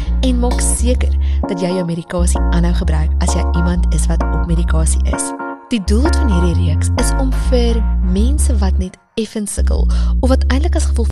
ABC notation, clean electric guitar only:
X:1
M:4/4
L:1/16
Q:"Swing 16ths" 1/4=65
K:Bbm
V:1 name="Clean electric guitar"
z2 [DFB] z3 [DFB] [DFB] z2 [DFB] z3 [DFB] [DFB] | z2 [DFB] z3 [DFB] [DFB] z2 [DFB] [DFB] z2 [DFB] z | z16 |]